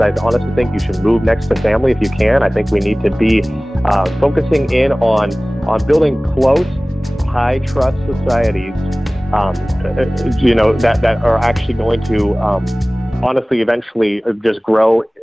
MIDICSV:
0, 0, Header, 1, 4, 480
1, 0, Start_track
1, 0, Tempo, 625000
1, 1679, Time_signature, 4, 2, 24, 8
1, 10185, End_track
2, 0, Start_track
2, 0, Title_t, "Analog synth pad"
2, 0, Program_c, 0, 89
2, 0, Note_on_c, 0, 54, 74
2, 0, Note_on_c, 0, 61, 67
2, 0, Note_on_c, 0, 64, 77
2, 0, Note_on_c, 0, 69, 75
2, 0, Note_on_c, 0, 78, 81
2, 1679, Note_off_c, 0, 54, 0
2, 1679, Note_on_c, 0, 47, 91
2, 1680, Note_off_c, 0, 61, 0
2, 1786, Note_on_c, 0, 59, 82
2, 1801, Note_on_c, 0, 73, 86
2, 1908, Note_on_c, 0, 62, 73
2, 3105, Note_off_c, 0, 64, 0
2, 3221, Note_off_c, 0, 78, 0
2, 5519, Note_off_c, 0, 47, 0
2, 5519, Note_off_c, 0, 62, 0
2, 5519, Note_off_c, 0, 69, 0
2, 5525, Note_on_c, 0, 54, 72
2, 5610, Note_on_c, 0, 61, 74
2, 5707, Note_on_c, 0, 69, 82
2, 5969, Note_on_c, 0, 64, 75
2, 6004, Note_on_c, 0, 78, 82
2, 6222, Note_off_c, 0, 59, 0
2, 6410, Note_off_c, 0, 73, 0
2, 9360, Note_off_c, 0, 61, 0
2, 9361, Note_on_c, 0, 47, 77
2, 9362, Note_off_c, 0, 54, 0
2, 9487, Note_on_c, 0, 59, 75
2, 9755, Note_on_c, 0, 62, 70
2, 10045, Note_on_c, 0, 73, 96
2, 10061, Note_off_c, 0, 78, 0
2, 10185, Note_off_c, 0, 47, 0
2, 10185, Note_off_c, 0, 59, 0
2, 10185, Note_off_c, 0, 62, 0
2, 10185, Note_off_c, 0, 64, 0
2, 10185, Note_off_c, 0, 69, 0
2, 10185, Note_off_c, 0, 73, 0
2, 10185, End_track
3, 0, Start_track
3, 0, Title_t, "Fingered electric bass"
3, 0, Program_c, 1, 33
3, 0, Note_on_c, 1, 30, 95
3, 458, Note_off_c, 1, 30, 0
3, 476, Note_on_c, 1, 30, 97
3, 691, Note_off_c, 1, 30, 0
3, 717, Note_on_c, 1, 33, 74
3, 932, Note_off_c, 1, 33, 0
3, 957, Note_on_c, 1, 30, 93
3, 1657, Note_off_c, 1, 30, 0
3, 1679, Note_on_c, 1, 35, 91
3, 2378, Note_off_c, 1, 35, 0
3, 2397, Note_on_c, 1, 35, 96
3, 2611, Note_off_c, 1, 35, 0
3, 2634, Note_on_c, 1, 38, 97
3, 2751, Note_off_c, 1, 38, 0
3, 2878, Note_on_c, 1, 35, 86
3, 3577, Note_off_c, 1, 35, 0
3, 3597, Note_on_c, 1, 35, 93
3, 4297, Note_off_c, 1, 35, 0
3, 4318, Note_on_c, 1, 35, 99
3, 4532, Note_off_c, 1, 35, 0
3, 4560, Note_on_c, 1, 38, 79
3, 4773, Note_off_c, 1, 38, 0
3, 4798, Note_on_c, 1, 30, 96
3, 5497, Note_off_c, 1, 30, 0
3, 5519, Note_on_c, 1, 30, 94
3, 6218, Note_off_c, 1, 30, 0
3, 6239, Note_on_c, 1, 30, 99
3, 6452, Note_off_c, 1, 30, 0
3, 6479, Note_on_c, 1, 33, 96
3, 6594, Note_off_c, 1, 33, 0
3, 6720, Note_on_c, 1, 30, 87
3, 7418, Note_off_c, 1, 30, 0
3, 7440, Note_on_c, 1, 30, 99
3, 8138, Note_off_c, 1, 30, 0
3, 8158, Note_on_c, 1, 30, 101
3, 8372, Note_off_c, 1, 30, 0
3, 8400, Note_on_c, 1, 33, 76
3, 8613, Note_off_c, 1, 33, 0
3, 8638, Note_on_c, 1, 30, 98
3, 9337, Note_off_c, 1, 30, 0
3, 9360, Note_on_c, 1, 35, 96
3, 10058, Note_off_c, 1, 35, 0
3, 10080, Note_on_c, 1, 35, 100
3, 10185, Note_off_c, 1, 35, 0
3, 10185, End_track
4, 0, Start_track
4, 0, Title_t, "Drums"
4, 126, Note_on_c, 9, 82, 46
4, 203, Note_off_c, 9, 82, 0
4, 236, Note_on_c, 9, 82, 35
4, 313, Note_off_c, 9, 82, 0
4, 605, Note_on_c, 9, 82, 49
4, 609, Note_on_c, 9, 36, 100
4, 682, Note_off_c, 9, 82, 0
4, 686, Note_off_c, 9, 36, 0
4, 715, Note_on_c, 9, 82, 39
4, 792, Note_off_c, 9, 82, 0
4, 958, Note_on_c, 9, 36, 99
4, 1035, Note_off_c, 9, 36, 0
4, 1087, Note_on_c, 9, 82, 47
4, 1164, Note_off_c, 9, 82, 0
4, 1198, Note_on_c, 9, 38, 82
4, 1198, Note_on_c, 9, 82, 35
4, 1275, Note_off_c, 9, 38, 0
4, 1275, Note_off_c, 9, 82, 0
4, 1329, Note_on_c, 9, 36, 56
4, 1405, Note_off_c, 9, 36, 0
4, 1567, Note_on_c, 9, 82, 47
4, 1644, Note_off_c, 9, 82, 0
4, 1677, Note_on_c, 9, 82, 38
4, 1679, Note_on_c, 9, 36, 112
4, 1754, Note_off_c, 9, 82, 0
4, 1755, Note_off_c, 9, 36, 0
4, 2048, Note_on_c, 9, 82, 49
4, 2049, Note_on_c, 9, 36, 56
4, 2125, Note_off_c, 9, 82, 0
4, 2126, Note_off_c, 9, 36, 0
4, 2157, Note_on_c, 9, 82, 38
4, 2234, Note_off_c, 9, 82, 0
4, 2527, Note_on_c, 9, 82, 50
4, 2528, Note_on_c, 9, 36, 96
4, 2603, Note_off_c, 9, 82, 0
4, 2605, Note_off_c, 9, 36, 0
4, 2635, Note_on_c, 9, 82, 40
4, 2712, Note_off_c, 9, 82, 0
4, 2878, Note_on_c, 9, 36, 97
4, 2955, Note_off_c, 9, 36, 0
4, 3006, Note_on_c, 9, 82, 51
4, 3083, Note_off_c, 9, 82, 0
4, 3116, Note_on_c, 9, 38, 78
4, 3116, Note_on_c, 9, 82, 37
4, 3193, Note_off_c, 9, 38, 0
4, 3193, Note_off_c, 9, 82, 0
4, 3487, Note_on_c, 9, 82, 47
4, 3564, Note_off_c, 9, 82, 0
4, 3598, Note_on_c, 9, 36, 113
4, 3598, Note_on_c, 9, 82, 41
4, 3675, Note_off_c, 9, 36, 0
4, 3675, Note_off_c, 9, 82, 0
4, 3967, Note_on_c, 9, 82, 51
4, 4044, Note_off_c, 9, 82, 0
4, 4077, Note_on_c, 9, 82, 38
4, 4153, Note_off_c, 9, 82, 0
4, 4445, Note_on_c, 9, 82, 51
4, 4449, Note_on_c, 9, 36, 98
4, 4522, Note_off_c, 9, 82, 0
4, 4526, Note_off_c, 9, 36, 0
4, 4556, Note_on_c, 9, 82, 43
4, 4633, Note_off_c, 9, 82, 0
4, 4799, Note_on_c, 9, 36, 99
4, 4875, Note_off_c, 9, 36, 0
4, 4926, Note_on_c, 9, 82, 53
4, 5003, Note_off_c, 9, 82, 0
4, 5038, Note_on_c, 9, 38, 81
4, 5038, Note_on_c, 9, 82, 39
4, 5115, Note_off_c, 9, 38, 0
4, 5115, Note_off_c, 9, 82, 0
4, 5169, Note_on_c, 9, 36, 56
4, 5246, Note_off_c, 9, 36, 0
4, 5410, Note_on_c, 9, 82, 52
4, 5487, Note_off_c, 9, 82, 0
4, 5519, Note_on_c, 9, 36, 108
4, 5521, Note_on_c, 9, 82, 42
4, 5596, Note_off_c, 9, 36, 0
4, 5597, Note_off_c, 9, 82, 0
4, 5891, Note_on_c, 9, 82, 53
4, 5968, Note_off_c, 9, 82, 0
4, 5999, Note_on_c, 9, 82, 41
4, 6000, Note_on_c, 9, 36, 98
4, 6076, Note_off_c, 9, 36, 0
4, 6076, Note_off_c, 9, 82, 0
4, 6372, Note_on_c, 9, 82, 54
4, 6449, Note_off_c, 9, 82, 0
4, 6479, Note_on_c, 9, 36, 104
4, 6480, Note_on_c, 9, 82, 44
4, 6556, Note_off_c, 9, 36, 0
4, 6557, Note_off_c, 9, 82, 0
4, 6849, Note_on_c, 9, 82, 55
4, 6926, Note_off_c, 9, 82, 0
4, 6960, Note_on_c, 9, 36, 105
4, 6960, Note_on_c, 9, 38, 86
4, 6960, Note_on_c, 9, 82, 41
4, 7036, Note_off_c, 9, 36, 0
4, 7037, Note_off_c, 9, 38, 0
4, 7037, Note_off_c, 9, 82, 0
4, 7331, Note_on_c, 9, 82, 53
4, 7408, Note_off_c, 9, 82, 0
4, 7439, Note_on_c, 9, 82, 43
4, 7440, Note_on_c, 9, 36, 112
4, 7516, Note_off_c, 9, 36, 0
4, 7516, Note_off_c, 9, 82, 0
4, 7810, Note_on_c, 9, 82, 52
4, 7887, Note_off_c, 9, 82, 0
4, 7920, Note_on_c, 9, 36, 103
4, 7921, Note_on_c, 9, 82, 41
4, 7997, Note_off_c, 9, 36, 0
4, 7998, Note_off_c, 9, 82, 0
4, 8290, Note_on_c, 9, 82, 57
4, 8367, Note_off_c, 9, 82, 0
4, 8401, Note_on_c, 9, 36, 107
4, 8402, Note_on_c, 9, 82, 45
4, 8477, Note_off_c, 9, 36, 0
4, 8479, Note_off_c, 9, 82, 0
4, 8771, Note_on_c, 9, 82, 54
4, 8848, Note_off_c, 9, 82, 0
4, 8880, Note_on_c, 9, 38, 87
4, 8880, Note_on_c, 9, 82, 42
4, 8881, Note_on_c, 9, 36, 106
4, 8957, Note_off_c, 9, 38, 0
4, 8957, Note_off_c, 9, 82, 0
4, 8958, Note_off_c, 9, 36, 0
4, 9250, Note_on_c, 9, 82, 54
4, 9327, Note_off_c, 9, 82, 0
4, 9359, Note_on_c, 9, 82, 41
4, 9361, Note_on_c, 9, 36, 117
4, 9436, Note_off_c, 9, 82, 0
4, 9438, Note_off_c, 9, 36, 0
4, 9730, Note_on_c, 9, 82, 54
4, 9807, Note_off_c, 9, 82, 0
4, 9838, Note_on_c, 9, 82, 39
4, 9841, Note_on_c, 9, 36, 107
4, 9915, Note_off_c, 9, 82, 0
4, 9917, Note_off_c, 9, 36, 0
4, 10185, End_track
0, 0, End_of_file